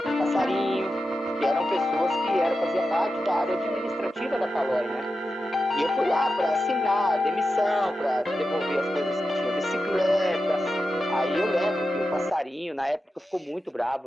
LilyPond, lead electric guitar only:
\new Staff \with { instrumentName = "Lead electric guitar" } { \time 12/8 \key c \major \tempo 4. = 59 d'8 c'8 r4 g''16 bes''16 g''16 g''16 bes''16 g''16 e''2 r8 | r2 g''16 bes''16 g''16 g''16 bes''16 g''16 g''2 r8 | d''8 bes'8 d''8 d''8 bes'8 d''8 d''8 bes'8 d''8 c''4. | }